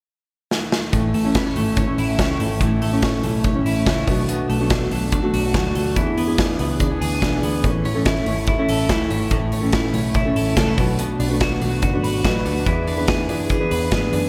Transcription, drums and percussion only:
0.51 snare
0.72 snare
0.93 kick, closed hi-hat
1.14 open hi-hat
1.35 kick, snare, closed hi-hat
1.56 open hi-hat
1.77 kick, closed hi-hat
1.98 open hi-hat
2.19 kick, snare, closed hi-hat
2.40 open hi-hat
2.61 kick, closed hi-hat
2.82 open hi-hat
3.02 kick, snare, closed hi-hat
3.23 open hi-hat
3.44 kick, closed hi-hat
3.66 open hi-hat
3.86 kick, snare, closed hi-hat
4.08 kick, open hi-hat
4.29 closed hi-hat
4.50 open hi-hat
4.70 kick, snare, closed hi-hat
4.91 open hi-hat
5.12 kick, closed hi-hat
5.34 open hi-hat
5.54 kick, snare, closed hi-hat
5.75 open hi-hat
5.96 kick, closed hi-hat
6.18 open hi-hat
6.38 kick, snare, closed hi-hat
6.59 open hi-hat
6.80 kick, closed hi-hat
7.02 open hi-hat
7.22 kick, snare, closed hi-hat
7.43 open hi-hat
7.64 kick, closed hi-hat
7.85 open hi-hat
8.05 kick, snare, closed hi-hat
8.26 open hi-hat
8.47 kick, closed hi-hat
8.69 open hi-hat
8.89 kick, snare, closed hi-hat
9.10 open hi-hat
9.31 kick, closed hi-hat
9.52 open hi-hat
9.73 kick, snare, closed hi-hat
9.94 open hi-hat
10.14 kick, closed hi-hat
10.36 open hi-hat
10.57 kick, snare, closed hi-hat
10.78 kick, open hi-hat
10.99 closed hi-hat
11.20 open hi-hat
11.40 kick, snare, closed hi-hat
11.62 open hi-hat
11.82 kick, closed hi-hat
12.04 open hi-hat
12.25 kick, snare, closed hi-hat
12.46 open hi-hat
12.66 kick, closed hi-hat
12.87 open hi-hat
13.08 kick, snare, closed hi-hat
13.29 open hi-hat
13.49 kick, closed hi-hat
13.71 open hi-hat
13.92 kick, snare, closed hi-hat
14.13 open hi-hat

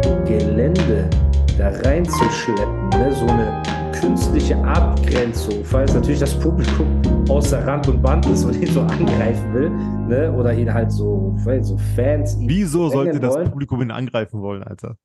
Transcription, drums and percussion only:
0.03 kick, closed hi-hat
0.40 closed hi-hat
0.76 snare, closed hi-hat
0.80 clap
1.12 kick, closed hi-hat
1.33 closed hi-hat
1.48 kick, closed hi-hat
1.84 kick, closed hi-hat
2.05 closed hi-hat
2.18 closed hi-hat
2.23 snare, clap
2.57 closed hi-hat
2.92 kick, closed hi-hat
3.28 kick, closed hi-hat
3.65 snare, closed hi-hat
3.69 clap
4.02 closed hi-hat
4.22 kick, closed hi-hat
4.40 closed hi-hat
4.75 kick, closed hi-hat
4.97 closed hi-hat
5.11 closed hi-hat
5.16 snare, clap
5.51 closed hi-hat
5.71 kick
5.88 kick, closed hi-hat
6.26 closed hi-hat
6.64 snare, closed hi-hat
6.68 clap
7.04 kick, closed hi-hat
7.26 closed hi-hat
7.44 kick, closed hi-hat
7.84 kick, closed hi-hat
8.07 closed hi-hat
8.23 snare, closed hi-hat
8.66 snare, closed hi-hat
8.89 snare, closed hi-hat
9.07 snare, floor tom, open hi-hat

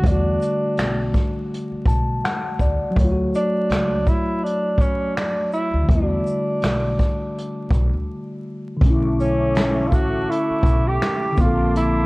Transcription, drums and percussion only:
0.04 kick, closed hi-hat
0.42 closed hi-hat, shaker
0.77 finger snap, snare, closed hi-hat
1.14 kick, snare, shaker
1.54 closed hi-hat
1.85 kick, shaker
2.25 finger snap, snare, closed hi-hat
2.59 kick, shaker
2.96 kick, closed hi-hat
3.35 closed hi-hat, shaker
3.70 finger snap, snare, closed hi-hat
4.07 kick, shaker
4.46 closed hi-hat
4.78 kick, shaker
5.17 finger snap, snare, closed hi-hat
5.53 shaker
5.89 kick, closed hi-hat
6.27 shaker
6.62 finger snap, snare, closed hi-hat
6.99 kick, snare, shaker
7.38 closed hi-hat
7.71 kick, closed hi-hat, shaker
8.81 kick, closed hi-hat
9.20 closed hi-hat, shaker
9.55 finger snap, snare, closed hi-hat
9.92 kick, shaker
10.31 closed hi-hat
10.63 kick, closed hi-hat, shaker
11.02 finger snap, snare, closed hi-hat
11.37 kick, shaker
11.76 closed hi-hat

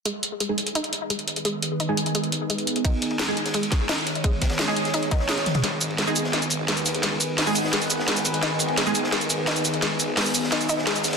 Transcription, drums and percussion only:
0.06 closed hi-hat
0.23 closed hi-hat
0.40 closed hi-hat
0.58 closed hi-hat
0.67 closed hi-hat
0.75 closed hi-hat
0.84 closed hi-hat
0.93 closed hi-hat
1.10 closed hi-hat
1.19 closed hi-hat
1.28 closed hi-hat
1.36 closed hi-hat
1.45 closed hi-hat
1.62 closed hi-hat
1.80 closed hi-hat
1.97 closed hi-hat
2.06 closed hi-hat
2.15 closed hi-hat
2.24 closed hi-hat
2.32 closed hi-hat
2.50 closed hi-hat
2.58 closed hi-hat
2.67 closed hi-hat
2.76 closed hi-hat
2.85 kick, closed hi-hat, ride
3.02 closed hi-hat, ride
3.11 ride
3.19 snare, closed hi-hat, ride
3.37 closed hi-hat, ride
3.46 snare, closed hi-hat
3.54 closed hi-hat, ride
3.63 closed hi-hat
3.72 kick, snare, closed hi-hat, ride
3.89 snare, closed hi-hat, ride
3.98 closed hi-hat
4.06 snare, closed hi-hat, ride
4.15 closed hi-hat
4.24 kick, closed hi-hat, ride
4.41 kick, snare, closed hi-hat, ride
4.50 snare, ride
4.59 snare, closed hi-hat, ride
4.68 snare, ride
4.76 closed hi-hat, ride
4.85 snare, closed hi-hat
4.93 snare, closed hi-hat, ride
5.03 closed hi-hat
5.11 kick, snare, closed hi-hat, ride
5.19 snare
5.28 snare, closed hi-hat, ride
5.37 snare, closed hi-hat, ride
5.46 snare, closed hi-hat, high tom, ride
5.54 snare, closed hi-hat, mid tom, ride
5.63 snare, closed hi-hat, ride
5.81 closed hi-hat, ride, shaker
5.90 ride
5.98 snare, closed hi-hat, ride
6.07 shaker
6.16 closed hi-hat, ride, shaker
6.24 snare
6.33 snare, closed hi-hat, ride
6.42 closed hi-hat, shaker
6.50 closed hi-hat, ride, shaker
6.68 snare, closed hi-hat, ride
6.77 closed hi-hat, shaker
6.86 snare, closed hi-hat, ride, shaker
6.95 closed hi-hat
7.03 snare, closed hi-hat, ride
7.20 closed hi-hat, ride, shaker
7.38 snare, closed hi-hat, open hi-hat
7.47 shaker
7.55 closed hi-hat, ride, shaker
7.64 snare
7.73 snare, closed hi-hat, ride
7.82 closed hi-hat, shaker
7.90 closed hi-hat, ride, shaker
7.99 snare
8.07 snare, closed hi-hat, ride
8.16 snare, closed hi-hat, shaker
8.25 closed hi-hat, ride, shaker
8.34 closed hi-hat
8.43 snare, closed hi-hat, ride
8.59 closed hi-hat, ride, shaker
8.68 ride
8.77 snare, closed hi-hat, ride
8.86 shaker
8.95 closed hi-hat, ride, shaker
9.04 snare
9.12 snare, closed hi-hat, ride
9.21 closed hi-hat, shaker
9.30 closed hi-hat, ride, shaker
9.47 snare, closed hi-hat, ride
9.56 closed hi-hat, shaker
9.65 snare, closed hi-hat, ride, shaker
9.74 closed hi-hat
9.82 snare, closed hi-hat, ride
9.99 closed hi-hat, ride, shaker
10.17 snare, closed hi-hat, open hi-hat
10.26 shaker
10.35 closed hi-hat, ride, shaker
10.44 snare
10.52 snare, closed hi-hat, ride
10.61 closed hi-hat, shaker
10.69 closed hi-hat, ride, shaker
10.78 snare
10.87 snare, closed hi-hat, ride
10.96 snare, closed hi-hat, shaker
11.04 snare, closed hi-hat, ride, shaker
11.08 snare, ride
11.13 snare, closed hi-hat, ride

